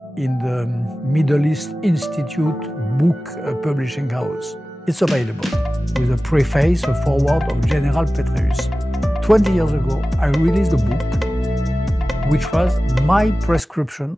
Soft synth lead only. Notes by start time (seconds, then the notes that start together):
0.27 G5
0.40 G5
2.02 D5
2.46 A4
2.59 A4
3.47 A4
4.21 A4
5.53 D5
6.84 E5
7.28 G5
7.41 G5
9.03 D5
9.47 A4
9.60 A4
10.48 A4
11.22 A4
12.53 D5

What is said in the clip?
in the Middle East Institute book uh, publishing house. It's available with a preface, a foreword of General Petraeus. 20 years ago, I released a book which was my prescription